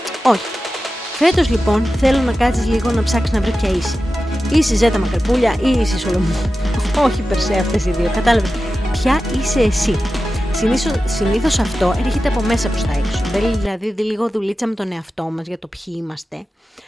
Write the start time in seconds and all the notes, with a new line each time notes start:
Already playing: F#2 E3 A3 F#4, riser
0.04 E3 A3 C#4 E4 F#4 C#5 E5, snare
0.14 kick, snare, closed hi-hat
0.25 snare
0.33 E3 A3 C#4 E4 F#4 G#4 C#5 E5, snare, closed hi-hat
0.40 closed hi-hat
0.45 snare, closed hi-hat
0.50 E3, closed hi-hat
0.54 A3 C#4 G#4, kick, snare, closed hi-hat
0.65 A3 E4 F#4 C#5 E5, snare
0.74 snare, closed hi-hat
0.83 E3 A3 C#4 E4, snare
0.94 A3 E4 F#4 C#5 G#5
1.05 snare
1.14 snare
1.25 mid tom
1.34 C#2 C#3 G#3 B3 C#4 E4 B4 E5, kick, closed hi-hat, crash, impact
1.54 closed hi-hat
1.65 G#3 C#4 E4 B4 E5
1.74 E4 E5, closed hi-hat
1.85 snare
1.94 G#3 C#4 E4 B4 E5, kick, closed hi-hat
2.00 closed hi-hat
2.05 snare, closed hi-hat
2.10 closed hi-hat
2.14 E4 E5, snare, closed hi-hat
2.25 G#3 C#4 E4 B4 E5
2.34 kick, closed hi-hat
2.45 F#4 F#5
2.54 G#3 C#4 E4 B4 G#5, kick, closed hi-hat
2.74 closed hi-hat
2.80 closed hi-hat
2.85 closed hi-hat
2.90 closed hi-hat
2.94 C#2 G#3 C#4 E4 B4 E5, closed hi-hat
3.14 closed hi-hat
3.25 G#3 E4 E5, kick
3.34 closed hi-hat
3.45 snare
3.54 G#3 C#4 E4 G#4 B4 E5 G#5, kick, closed hi-hat
3.59 closed hi-hat
3.65 snare, closed hi-hat
3.70 closed hi-hat
3.74 snare
3.85 G#3 C#4 E4 G#4 B4 E5 G#5
3.94 kick, closed hi-hat
4.14 G#3 C#4 E4 B4 E5 G#5, closed hi-hat
4.34 closed hi-hat
4.40 closed hi-hat
4.45 closed hi-hat
4.50 closed hi-hat
4.54 G#1 D#4 F#4 B4 D#5, kick, closed hi-hat
4.74 closed hi-hat
4.85 G#3 D#4 F#4 B4 D#5
4.94 D#4 D#5, closed hi-hat
5.05 snare
5.14 G#3 D#4 F#4 B4 D#5, kick, closed hi-hat
5.20 closed hi-hat
5.25 snare, closed hi-hat
5.30 closed hi-hat
5.34 D#4 D#5, snare, closed hi-hat
5.45 G#3 D#4 F#4 B4 D#5
5.54 kick, closed hi-hat
5.65 D#4 D#5
5.74 G#3 D#4 F#4 B4 G#5, kick, closed hi-hat
5.94 closed hi-hat
5.99 closed hi-hat
6.05 closed hi-hat
6.09 closed hi-hat
6.14 G#1 G#3 D#4 F#4 B4 D#5, closed hi-hat
6.34 closed hi-hat
6.45 G#3 D#4 F#4 B4 D#5, kick
6.54 closed hi-hat
6.65 snare
6.74 G#3 D#4 F#4 G#4 B4 D#5 G#5, kick, closed hi-hat
6.80 closed hi-hat
6.85 snare, closed hi-hat
6.90 closed hi-hat
6.94 snare, closed hi-hat
7.05 G#3 D#4 F#4 B4 D#5 F#5
7.14 G#3 D#4 B4 C#5, kick, closed hi-hat
7.34 D#4 D#5, closed hi-hat
7.45 G#3 D#4 F#4 B4 G#5
7.54 G#3 D#4 F#4 B4 C#5, closed hi-hat
7.60 closed hi-hat
7.65 closed hi-hat
7.70 F#3, closed hi-hat
7.74 E1 E3 D#4 E4 F#4 G#4 B4 D#5 E5, kick, closed hi-hat
7.94 closed hi-hat
8.04 F#3 G#3 D#4 E4 F#4 G#4 B4 D#5
8.14 E4 E5, closed hi-hat
8.25 snare
8.33 F#3 G#3 D#4 E4 F#4 B4 D#5, kick, closed hi-hat
8.40 closed hi-hat
8.45 snare, closed hi-hat
8.50 F#3, closed hi-hat
8.54 D#4 E4 B4 E5, snare, closed hi-hat
8.65 G#3 E4 F#4 B4 D#5
8.74 F#3 D#4 E4 G#4, kick, closed hi-hat
8.85 F#4 F#5
8.94 G#3 E4 F#4 B4 F#5, kick, closed hi-hat
9.04 F#3 D#4 E4 G#4
9.14 closed hi-hat
9.20 closed hi-hat
9.25 closed hi-hat
9.29 F#3, closed hi-hat
9.34 E1 G#3 D#4 E4 F#4 G#4 B4 D#5, closed hi-hat
9.54 closed hi-hat
9.64 F#3 G#3 D#4 E4 F#4 G#4 B4 D#5, kick
9.74 closed hi-hat
9.85 snare
9.93 F#3 G#3 D#4 E4 F#4 G#4 B4 D#5 G#5, kick, closed hi-hat
10.00 closed hi-hat
10.05 snare, closed hi-hat
10.10 F#3, closed hi-hat
10.14 D#4 E4 B4, snare, closed hi-hat
10.25 G#3 E4 F#4 G#4 B4 D#5 G#5
10.33 F#3 D#4 E4 G#4, kick, closed hi-hat
10.54 G#3 E4 F#4 B4 E5 F#5, closed hi-hat
10.64 F#3 D#4 E4 G#4
10.74 closed hi-hat
10.80 closed hi-hat
10.85 closed hi-hat
10.90 F#3, closed hi-hat
10.94 F#1 F#3 A3 C#4 E4 F#4 A4 C#5 E5 F#5, kick, closed hi-hat
11.14 closed hi-hat
11.24 F#3 A3 C#4 E4 F#4 A4 C#5 E5
11.34 F#4 F#5, closed hi-hat
11.45 snare
11.53 F#3 A3 C#4 E4 F#4 B4 E5, kick, closed hi-hat
11.60 closed hi-hat
11.65 snare, closed hi-hat
11.70 F#3, closed hi-hat
11.74 C#4 E4 F#4 B4 F#5, snare, closed hi-hat
11.85 A3 E4 F#4 C#5 E5
11.93 F#3 C#4 E4 A4, kick, closed hi-hat
12.04 G#4 G#5
12.14 A3 E4 F#4 C#5 G#5, kick, closed hi-hat
12.24 F#3 C#4 E4 A4
12.34 closed hi-hat
12.39 closed hi-hat
12.45 closed hi-hat
12.50 F#3, closed hi-hat
12.54 F#1 A3 C#4 E4 F#4 A4 C#5 E5, closed hi-hat
12.74 closed hi-hat
12.84 F#3 A3 C#4 E4 A4 C#5 E5, kick
12.94 closed hi-hat
13.05 snare
13.13 F#3 A3 C#4 E4 F#4 B4 C#5 E5 F#5, kick, closed hi-hat
13.20 closed hi-hat
13.25 snare, closed hi-hat
13.29 F#3, closed hi-hat
13.34 C#4 E4 B4, snare, closed hi-hat
13.45 A3 E4 F#4 C#5 E5
13.54 kick, closed hi-hat